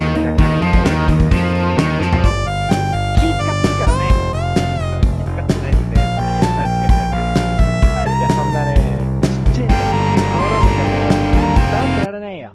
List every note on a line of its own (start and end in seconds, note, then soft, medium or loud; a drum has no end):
0.00 0.14 D#2 medium
0.00 0.15 D#3 loud
0.00 2.21 A#3 medium
0.00 2.20 D#4 medium
0.00 2.20 A#4 medium
0.00 2.21 D#5 medium
0.15 0.37 D#2 medium
0.15 0.34 D#3 medium
0.15 open hi-hat medium
0.38 0.60 D#2 loud
0.38 0.61 D#3 loud
0.38 kick loud
0.38 open hi-hat medium
0.61 0.83 F2 medium
0.61 0.84 F3 medium
0.61 open hi-hat medium
0.73 kick medium
0.85 1.06 D#2 medium
0.85 1.07 D#3 loud
0.85 snare medium
0.85 open hi-hat medium
1.08 1.30 D#2 medium
1.08 1.27 D#3 medium
1.08 kick medium
1.08 open hi-hat medium
1.20 kick medium
1.31 1.74 F2 medium
1.31 1.77 F3 loud
1.31 kick medium
1.31 open hi-hat medium
1.55 open hi-hat medium
1.77 1.99 D#2 medium
1.77 2.00 D#3 loud
1.77 snare loud
1.77 open hi-hat medium
2.00 2.22 F2 medium
2.00 2.23 F3 medium
2.00 snare medium
2.13 floor tom medium
2.24 2.46 G1 medium
2.24 2.49 D5 medium
2.24 kick medium
2.24 open hi-hat medium
2.46 2.69 G1 medium
2.46 2.72 F5 medium
2.46 open hi-hat soft
2.69 2.92 G1 medium
2.69 2.96 G5 medium
2.69 snare medium
2.69 open hi-hat medium
2.93 3.15 G1 medium
2.93 3.17 F5 medium
2.93 open hi-hat soft
3.17 3.39 G1 medium
3.17 3.43 F5 medium
3.17 kick loud
3.17 open hi-hat medium
3.40 3.62 G1 medium
3.40 3.86 D5 medium
3.40 open hi-hat soft
3.64 3.85 G1 medium
3.64 snare medium
3.64 open hi-hat medium
3.86 4.08 G1 medium
3.86 4.30 C5 medium
3.86 kick medium
3.86 open hi-hat soft
4.10 4.32 F1 medium
4.10 kick loud
4.10 open hi-hat medium
4.33 4.55 F1 medium
4.33 4.83 F5 medium
4.33 open hi-hat soft
4.56 4.78 F1 medium
4.56 snare medium
4.56 open hi-hat medium
4.79 5.01 F1 medium
4.79 4.99 D#5 medium
4.79 open hi-hat soft
5.03 5.25 F1 medium
5.03 kick loud
5.03 open hi-hat medium
5.26 5.48 F1 medium
5.26 open hi-hat soft
5.48 5.71 F1 medium
5.48 snare medium
5.48 open hi-hat medium
5.72 5.94 A#1 medium
5.72 kick medium
5.72 open hi-hat soft
5.95 6.18 A#1 medium
5.95 6.21 F5 medium
5.95 kick medium
5.95 open hi-hat medium
6.18 6.41 A#1 medium
6.18 6.44 G5 medium
6.18 open hi-hat soft
6.42 6.64 A#1 medium
6.42 6.67 A5 medium
6.42 snare medium
6.42 open hi-hat medium
6.65 6.87 A#1 medium
6.65 6.89 G5 medium
6.65 open hi-hat soft
6.89 7.11 A#1 medium
6.89 7.15 G5 medium
6.89 kick loud
6.89 open hi-hat medium
7.12 7.34 A#1 medium
7.12 7.61 F5 medium
7.12 open hi-hat soft
7.35 7.58 A#1 medium
7.35 snare medium
7.35 open hi-hat medium
7.59 7.81 A#1 medium
7.59 8.05 E5 medium
7.59 kick medium
7.59 open hi-hat soft
7.82 8.04 C2 medium
7.82 kick medium
7.82 open hi-hat medium
8.06 8.28 C2 medium
8.06 8.52 A#5 medium
8.06 open hi-hat soft
8.29 8.51 C2 medium
8.29 snare loud
8.29 open hi-hat medium
8.52 8.74 C2 medium
8.52 8.72 A5 medium
8.52 open hi-hat soft
8.76 8.98 C2 medium
8.76 kick medium
8.76 open hi-hat medium
8.99 9.21 C2 medium
8.99 open hi-hat soft
9.22 9.44 C2 medium
9.22 snare loud
9.22 open hi-hat medium
9.46 9.68 C2 medium
9.46 kick medium
9.46 open hi-hat soft
9.69 9.91 G1 medium
9.69 10.38 G2 medium
9.69 10.39 D3 loud
9.69 10.39 G3 loud
9.69 10.39 A#3 loud
9.69 10.38 D4 loud
9.69 9.94 G5 medium
9.69 kick loud
9.69 open hi-hat medium
9.92 10.15 G1 medium
9.92 10.16 A#5 medium
9.92 open hi-hat soft
10.16 10.38 G1 medium
10.16 10.41 A#5 medium
10.16 snare loud
10.16 open hi-hat medium
10.39 10.62 G1 medium
10.39 11.55 G2 medium
10.39 11.56 D3 medium
10.39 11.56 G3 medium
10.39 11.57 A#3 medium
10.39 11.55 D4 medium
10.39 10.65 C6 medium
10.39 open hi-hat soft
10.63 10.85 G1 medium
10.63 10.88 A#5 loud
10.63 kick medium
10.63 open hi-hat medium
10.86 11.08 G1 medium
10.86 11.09 G5 medium
10.86 open hi-hat soft
11.09 11.31 G1 medium
11.09 11.35 G5 medium
11.09 snare medium
11.09 open hi-hat medium
11.33 11.55 D#2 medium
11.33 11.59 A#5 medium
11.33 kick medium
11.33 open hi-hat soft
11.55 11.78 F1 medium
11.55 12.06 F2 medium
11.55 12.06 C3 loud
11.55 12.06 F3 medium
11.55 12.06 A#3 loud
11.55 12.06 C4 loud
11.55 11.83 G5 medium
11.55 kick loud
11.55 open hi-hat medium
11.80 12.02 F1 medium
11.80 12.04 F5 medium
11.80 open hi-hat soft
12.03 open hi-hat medium